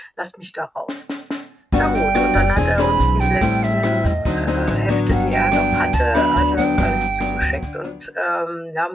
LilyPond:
<<
  \new Staff \with { instrumentName = "Flute" } { \time 4/4 \key g \major \tempo 4 = 142 r1 | fis''8 g''4. gis''8 b''4 g''8~ | g''8 e''4 ees''4 r4. | fis''8 g''4. a''8 b''4 g''8~ |
g''2. r4 | }
  \new Staff \with { instrumentName = "Nylon-string guitar" } { \time 4/4 \key g \major << { r1 | <b d' fis'>8 r8 <b d' fis'>8 r8 <c' d' gis'>8 <c' d' gis'>4. | <g c' e'>4 <g c' e'>8 r8 <fis c' ees'>8 <fis c' ees'>4 <fis b d'>8~ | <fis b d'>4 <fis b d'>4 r8 <fis b d'>4 <fis b d'>8 |
<fis b d'>8 r8 <fis b d'>4 r8 <fis b d'>4 <fis b d'>8 | } \\ { r1 | g2 e2 | a,2 d2 | g,2 d2 |
g,2 d2 | } >> }
  \new Staff \with { instrumentName = "Upright bass" } { \clef bass \time 4/4 \key g \major r1 | g,,4. fis,,8 e,,4 b,,4 | a,,4. e,8 d,4 a,,4 | g,,4. d,8 d,4 d,4 |
g,,4. d,8 d,4 d,4 | }
  \new DrumStaff \with { instrumentName = "Drums" } \drummode { \time 4/4 r4 r4 sn8 sn8 sn4 | <bd sn>8 sn8 <ss sn>8 <bd sn>8 <bd sn>8 <ss sn>8 sn8 <bd sn>8 | <bd ss sn>8 sn8 <ss sn>8 <bd sn>8 <bd sn>8 sn8 <ss sn>8 <bd sn>8 | <bd sn>8 sn8 <ss sn>8 <bd sn>8 <bd sn>8 <ss sn>8 sn8 <bd sn>8 |
<bd ss sn>8 sn8 <ss sn>8 <bd sn>8 <bd sn>8 sn8 <ss sn>8 <bd sn>8 | }
>>